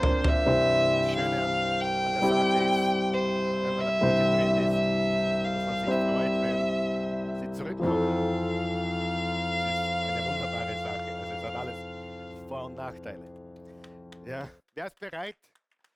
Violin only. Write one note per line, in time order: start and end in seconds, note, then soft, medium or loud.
0.00 0.30 C5 medium
0.28 1.14 E5 medium
1.15 1.83 F5 medium
1.81 3.15 G5 medium
3.14 3.82 C5 medium
3.80 4.71 E5 medium
4.73 5.45 E5 medium
5.44 5.92 F5 medium
5.90 7.35 E5 medium
7.85 12.30 F5 medium